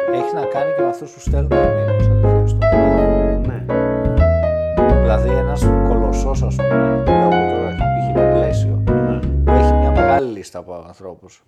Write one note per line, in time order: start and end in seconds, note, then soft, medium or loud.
0.08 0.19 F4 medium
0.20 0.42 G#4 medium
0.42 0.55 C5 medium
0.56 0.79 C#5 medium
0.78 0.86 F4 medium
1.27 1.61 C#2 medium
1.51 1.62 G#3 medium
1.51 1.62 C4 medium
1.51 1.63 D#4 medium
1.51 1.63 F4 medium
1.51 1.85 C#5 medium
1.63 1.97 G#2 medium
1.88 2.22 C5 medium
2.00 2.69 G#1 medium
2.23 2.35 G#3 medium
2.23 2.35 C4 medium
2.23 2.35 D#4 medium
2.23 2.35 G#4 medium
2.62 2.95 E5 loud
2.72 3.41 F#1 medium
2.72 3.27 A3 medium
2.72 3.28 C#4 medium
2.72 3.28 E4 medium
2.72 3.28 G#4 medium
2.97 3.31 D#5 medium
3.44 4.01 B1 medium
3.69 4.15 A3 medium
3.69 4.15 C#4 medium
3.69 4.15 D#4 medium
3.69 4.15 B4 medium
3.69 4.14 C#5 medium
4.05 4.16 B2 medium
4.17 4.73 E2 medium
4.17 4.41 E5 medium
4.43 4.87 D#5 medium
4.77 4.89 D#2 medium
4.77 4.88 B3 medium
4.77 4.88 D#4 medium
4.77 4.89 F#4 medium
4.77 4.89 G#4 medium
4.89 5.58 B1 medium
4.89 5.24 C#5 medium
5.28 5.61 B4 medium
5.61 6.30 G1 medium
5.61 6.17 A#3 medium
5.61 6.17 C#4 medium
5.61 6.17 F4 medium
5.61 6.18 A4 medium
6.34 7.03 C2 medium
6.59 7.04 C#5 medium
6.70 6.92 A#3 medium
6.70 6.92 C#4 medium
6.70 6.92 E4 medium
6.70 6.92 A#4 medium
7.06 7.75 F2 medium
7.06 7.63 F3 medium
7.06 7.62 G#3 medium
7.06 7.62 C4 medium
7.06 7.62 D#4 medium
7.06 7.30 G#5 medium
7.32 7.76 F#5 medium
7.78 8.48 C2 medium
7.78 8.14 F5 medium
8.15 8.37 G#3 medium
8.15 8.37 C4 medium
8.15 8.37 D#4 medium
8.15 8.37 F4 medium
8.15 8.50 D#5 medium
8.50 8.85 G#1 medium
8.87 9.21 C2 medium
8.87 9.09 A#3 medium
8.87 9.09 B3 medium
8.87 9.09 D#4 medium
8.87 9.09 F#4 medium
9.23 9.92 C#2 medium
9.47 9.93 G#3 medium
9.47 9.94 B3 medium
9.47 9.94 D#4 medium
9.47 9.94 G#4 medium
9.95 10.19 F#2 medium
9.95 10.19 F4 medium
9.95 10.19 A#4 medium
9.95 10.19 C#5 medium
9.95 10.19 F5 medium